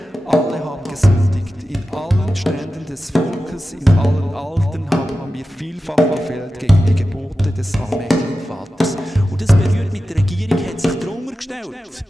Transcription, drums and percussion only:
0.14 kendang slap soft
0.33 kendang high soft
0.50 kendang slap soft
0.85 kendang slap soft
1.03 kendang low medium
1.75 kendang low soft
1.93 kendang slap soft
2.11 kendang low medium
2.28 kendang slap soft
2.46 kendang high soft
3.15 kendang high soft
3.33 kendang slap soft
3.87 kendang low medium
4.05 kendang slap soft
4.57 kendang low soft
4.92 kendang high soft
5.09 kendang slap soft
5.98 kendang high soft
6.17 kendang slap soft
6.69 kendang low medium
6.88 kendang slap soft
7.39 kendang low soft
7.74 kendang low medium
7.92 kendang slap soft
8.11 kendang high soft
8.80 kendang high soft
8.98 kendang slap soft
9.15 kendang low soft
9.49 kendang low medium
9.65 kendang slap soft
10.17 kendang low soft
10.51 kendang high soft
10.68 kendang slap soft
10.84 kendang high soft
11.01 kendang slap soft

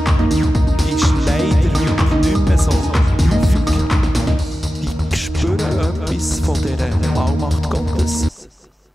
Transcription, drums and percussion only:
0.07 kick loud
0.07 clap loud
0.07 closed hi-hat medium
0.07 tambourine soft
0.19 closed hi-hat soft
0.31 open hi-hat loud
0.31 tambourine medium
0.31 high conga medium
0.43 kick medium
0.43 closed hi-hat medium
0.43 tambourine soft
0.55 kick loud
0.55 closed hi-hat medium
0.55 tambourine soft
0.67 closed hi-hat soft
0.67 tambourine soft
0.67 high conga medium
0.79 snare medium
0.79 open hi-hat loud
0.79 tambourine medium
0.91 closed hi-hat medium
0.91 tambourine soft
1.03 kick loud
1.03 clap loud
1.03 closed hi-hat medium
1.03 tambourine soft
1.03 high conga medium
1.15 closed hi-hat soft
1.15 tambourine soft
1.27 snare medium
1.27 open hi-hat loud
1.27 tambourine medium
1.39 closed hi-hat medium
1.39 tambourine soft
1.39 high conga medium
1.51 kick loud
1.51 closed hi-hat medium
1.51 tambourine soft
1.63 closed hi-hat soft
1.75 snare medium
1.75 open hi-hat loud
1.75 tambourine medium
1.75 high conga medium
1.75 high woodblock medium
1.87 snare medium
1.87 closed hi-hat medium
1.87 tambourine soft
1.99 kick loud
1.99 clap loud
1.99 closed hi-hat medium
1.99 tambourine soft
2.11 snare medium
2.11 closed hi-hat soft
2.11 high conga medium
2.23 open hi-hat loud
2.23 tambourine medium
2.35 kick medium
2.35 closed hi-hat medium
2.35 tambourine soft
2.35 high woodblock medium
2.47 kick loud
2.47 closed hi-hat medium
2.47 tambourine soft
2.47 high conga medium
2.59 closed hi-hat soft
2.59 tambourine soft
2.59 high woodblock medium
2.71 snare medium
2.71 open hi-hat loud
2.71 tambourine medium
2.83 closed hi-hat medium
2.83 tambourine soft
2.83 high conga medium
2.95 kick loud
2.95 snare medium
2.95 clap loud
2.95 closed hi-hat medium
2.95 tambourine soft
3.07 closed hi-hat soft
3.07 tambourine soft
3.19 kick medium
3.19 snare medium
3.19 open hi-hat loud
3.19 tambourine medium
3.19 high conga medium
3.31 closed hi-hat medium
3.31 tambourine soft
3.43 kick loud
3.43 closed hi-hat medium
3.43 tambourine medium
3.55 clap soft
3.55 closed hi-hat soft
3.55 tambourine soft
3.55 high conga medium
3.67 snare medium
3.67 open hi-hat loud
3.67 tambourine medium
3.67 high woodblock medium
3.79 closed hi-hat medium
3.79 tambourine soft
3.91 kick loud
3.91 snare medium
3.91 clap loud
3.91 closed hi-hat medium
3.91 tambourine soft
3.91 high conga medium
4.03 snare medium
4.03 closed hi-hat soft
4.03 tambourine soft
4.15 snare medium
4.15 open hi-hat loud
4.15 tambourine medium
4.27 kick medium
4.27 snare medium
4.27 closed hi-hat medium
4.27 tambourine soft
4.27 high conga medium
4.39 closed hi-hat medium
4.39 tambourine soft
4.39 crash medium
4.51 closed hi-hat soft
4.51 tambourine soft
4.63 closed hi-hat medium
4.63 tambourine medium
4.75 closed hi-hat soft
4.75 tambourine soft
4.87 closed hi-hat soft
4.87 tambourine soft
4.99 closed hi-hat soft
4.99 tambourine soft
5.11 closed hi-hat medium
5.11 tambourine medium
5.23 closed hi-hat medium
5.23 tambourine soft
5.35 closed hi-hat soft
5.35 tambourine soft
5.47 closed hi-hat soft
5.59 closed hi-hat medium
5.59 tambourine medium
5.71 closed hi-hat soft
5.71 tambourine soft
5.83 closed hi-hat medium
5.83 tambourine soft
5.95 closed hi-hat soft
6.07 closed hi-hat medium
6.07 tambourine medium
6.19 closed hi-hat soft
6.19 tambourine soft
6.31 closed hi-hat soft
6.31 tambourine soft
6.43 closed hi-hat soft
6.43 tambourine soft
6.55 closed hi-hat medium
6.55 tambourine medium
6.67 closed hi-hat soft
6.67 tambourine soft
6.79 closed hi-hat soft
6.79 tambourine soft
6.91 closed hi-hat soft
6.91 tambourine soft
7.03 closed hi-hat medium
7.03 tambourine medium
7.15 closed hi-hat medium
7.15 tambourine soft
7.27 closed hi-hat medium
7.27 tambourine soft
7.39 closed hi-hat soft
7.39 tambourine soft
7.51 closed hi-hat medium
7.51 tambourine medium
7.63 closed hi-hat soft
7.63 tambourine soft
7.75 closed hi-hat soft
7.75 tambourine soft
7.87 closed hi-hat soft
7.87 tambourine soft
7.99 closed hi-hat medium
7.99 tambourine medium
8.11 closed hi-hat soft
8.11 tambourine soft
8.23 closed hi-hat soft
8.23 tambourine soft

